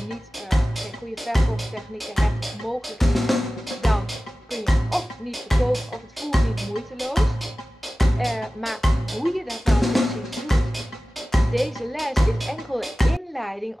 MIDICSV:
0, 0, Header, 1, 2, 480
1, 0, Start_track
1, 0, Tempo, 416089
1, 122, Time_signature, 4, 2, 24, 8
1, 15189, End_track
2, 0, Start_track
2, 0, Title_t, "Drums"
2, 392, Note_on_c, 9, 42, 85
2, 507, Note_off_c, 9, 42, 0
2, 594, Note_on_c, 9, 39, 91
2, 601, Note_on_c, 9, 37, 97
2, 602, Note_on_c, 9, 36, 104
2, 709, Note_off_c, 9, 39, 0
2, 717, Note_off_c, 9, 36, 0
2, 717, Note_off_c, 9, 37, 0
2, 874, Note_on_c, 9, 42, 100
2, 989, Note_off_c, 9, 42, 0
2, 1354, Note_on_c, 9, 42, 84
2, 1469, Note_off_c, 9, 42, 0
2, 1561, Note_on_c, 9, 36, 116
2, 1561, Note_on_c, 9, 39, 95
2, 1563, Note_on_c, 9, 37, 114
2, 1676, Note_off_c, 9, 36, 0
2, 1676, Note_off_c, 9, 39, 0
2, 1678, Note_off_c, 9, 37, 0
2, 1833, Note_on_c, 9, 42, 90
2, 1948, Note_off_c, 9, 42, 0
2, 2311, Note_on_c, 9, 42, 83
2, 2426, Note_off_c, 9, 42, 0
2, 2506, Note_on_c, 9, 39, 96
2, 2514, Note_on_c, 9, 37, 101
2, 2516, Note_on_c, 9, 36, 104
2, 2621, Note_off_c, 9, 39, 0
2, 2629, Note_off_c, 9, 37, 0
2, 2631, Note_off_c, 9, 36, 0
2, 2796, Note_on_c, 9, 42, 98
2, 2911, Note_off_c, 9, 42, 0
2, 3275, Note_on_c, 9, 42, 75
2, 3390, Note_off_c, 9, 42, 0
2, 3472, Note_on_c, 9, 39, 94
2, 3476, Note_on_c, 9, 36, 114
2, 3478, Note_on_c, 9, 38, 53
2, 3588, Note_off_c, 9, 39, 0
2, 3591, Note_off_c, 9, 36, 0
2, 3593, Note_off_c, 9, 38, 0
2, 3633, Note_on_c, 9, 38, 71
2, 3749, Note_off_c, 9, 38, 0
2, 3796, Note_on_c, 9, 38, 106
2, 3912, Note_off_c, 9, 38, 0
2, 4230, Note_on_c, 9, 42, 89
2, 4345, Note_off_c, 9, 42, 0
2, 4431, Note_on_c, 9, 39, 94
2, 4439, Note_on_c, 9, 36, 98
2, 4440, Note_on_c, 9, 37, 97
2, 4546, Note_off_c, 9, 39, 0
2, 4555, Note_off_c, 9, 36, 0
2, 4555, Note_off_c, 9, 37, 0
2, 4716, Note_on_c, 9, 42, 96
2, 4831, Note_off_c, 9, 42, 0
2, 5198, Note_on_c, 9, 42, 83
2, 5313, Note_off_c, 9, 42, 0
2, 5391, Note_on_c, 9, 39, 90
2, 5402, Note_on_c, 9, 36, 110
2, 5404, Note_on_c, 9, 37, 105
2, 5507, Note_off_c, 9, 39, 0
2, 5517, Note_off_c, 9, 36, 0
2, 5519, Note_off_c, 9, 37, 0
2, 5676, Note_on_c, 9, 42, 92
2, 5791, Note_off_c, 9, 42, 0
2, 6154, Note_on_c, 9, 42, 92
2, 6270, Note_off_c, 9, 42, 0
2, 6356, Note_on_c, 9, 37, 100
2, 6358, Note_on_c, 9, 39, 86
2, 6360, Note_on_c, 9, 36, 94
2, 6472, Note_off_c, 9, 37, 0
2, 6473, Note_off_c, 9, 39, 0
2, 6476, Note_off_c, 9, 36, 0
2, 6628, Note_on_c, 9, 42, 96
2, 6743, Note_off_c, 9, 42, 0
2, 7111, Note_on_c, 9, 42, 80
2, 7226, Note_off_c, 9, 42, 0
2, 7308, Note_on_c, 9, 39, 93
2, 7315, Note_on_c, 9, 37, 110
2, 7317, Note_on_c, 9, 36, 118
2, 7423, Note_off_c, 9, 39, 0
2, 7431, Note_off_c, 9, 37, 0
2, 7433, Note_off_c, 9, 36, 0
2, 7584, Note_on_c, 9, 42, 88
2, 7699, Note_off_c, 9, 42, 0
2, 8068, Note_on_c, 9, 42, 89
2, 8183, Note_off_c, 9, 42, 0
2, 8266, Note_on_c, 9, 39, 92
2, 8270, Note_on_c, 9, 37, 98
2, 8276, Note_on_c, 9, 36, 96
2, 8382, Note_off_c, 9, 39, 0
2, 8385, Note_off_c, 9, 37, 0
2, 8392, Note_off_c, 9, 36, 0
2, 8547, Note_on_c, 9, 42, 100
2, 8663, Note_off_c, 9, 42, 0
2, 9033, Note_on_c, 9, 42, 81
2, 9148, Note_off_c, 9, 42, 0
2, 9235, Note_on_c, 9, 39, 96
2, 9236, Note_on_c, 9, 37, 110
2, 9238, Note_on_c, 9, 36, 118
2, 9350, Note_off_c, 9, 39, 0
2, 9352, Note_off_c, 9, 37, 0
2, 9354, Note_off_c, 9, 36, 0
2, 9509, Note_on_c, 9, 42, 89
2, 9624, Note_off_c, 9, 42, 0
2, 9986, Note_on_c, 9, 42, 90
2, 10102, Note_off_c, 9, 42, 0
2, 10196, Note_on_c, 9, 37, 108
2, 10199, Note_on_c, 9, 39, 94
2, 10200, Note_on_c, 9, 36, 105
2, 10312, Note_off_c, 9, 37, 0
2, 10315, Note_off_c, 9, 36, 0
2, 10315, Note_off_c, 9, 39, 0
2, 10476, Note_on_c, 9, 42, 101
2, 10592, Note_off_c, 9, 42, 0
2, 10956, Note_on_c, 9, 42, 81
2, 11071, Note_off_c, 9, 42, 0
2, 11154, Note_on_c, 9, 39, 97
2, 11162, Note_on_c, 9, 36, 117
2, 11162, Note_on_c, 9, 38, 56
2, 11270, Note_off_c, 9, 39, 0
2, 11278, Note_off_c, 9, 36, 0
2, 11278, Note_off_c, 9, 38, 0
2, 11328, Note_on_c, 9, 38, 75
2, 11443, Note_off_c, 9, 38, 0
2, 11481, Note_on_c, 9, 38, 102
2, 11596, Note_off_c, 9, 38, 0
2, 11910, Note_on_c, 9, 42, 91
2, 12025, Note_off_c, 9, 42, 0
2, 12114, Note_on_c, 9, 39, 94
2, 12122, Note_on_c, 9, 36, 106
2, 12122, Note_on_c, 9, 37, 102
2, 12229, Note_off_c, 9, 39, 0
2, 12237, Note_off_c, 9, 36, 0
2, 12237, Note_off_c, 9, 37, 0
2, 12395, Note_on_c, 9, 42, 97
2, 12510, Note_off_c, 9, 42, 0
2, 12873, Note_on_c, 9, 42, 83
2, 12988, Note_off_c, 9, 42, 0
2, 13071, Note_on_c, 9, 39, 95
2, 13081, Note_on_c, 9, 37, 113
2, 13083, Note_on_c, 9, 36, 113
2, 13186, Note_off_c, 9, 39, 0
2, 13196, Note_off_c, 9, 37, 0
2, 13198, Note_off_c, 9, 36, 0
2, 13352, Note_on_c, 9, 42, 89
2, 13467, Note_off_c, 9, 42, 0
2, 13830, Note_on_c, 9, 42, 87
2, 13946, Note_off_c, 9, 42, 0
2, 14036, Note_on_c, 9, 37, 99
2, 14037, Note_on_c, 9, 39, 95
2, 14041, Note_on_c, 9, 36, 102
2, 14151, Note_off_c, 9, 37, 0
2, 14152, Note_off_c, 9, 39, 0
2, 14156, Note_off_c, 9, 36, 0
2, 14310, Note_on_c, 9, 42, 96
2, 14426, Note_off_c, 9, 42, 0
2, 14796, Note_on_c, 9, 42, 85
2, 14912, Note_off_c, 9, 42, 0
2, 14993, Note_on_c, 9, 39, 95
2, 15003, Note_on_c, 9, 37, 116
2, 15005, Note_on_c, 9, 36, 116
2, 15108, Note_off_c, 9, 39, 0
2, 15118, Note_off_c, 9, 37, 0
2, 15120, Note_off_c, 9, 36, 0
2, 15189, End_track
0, 0, End_of_file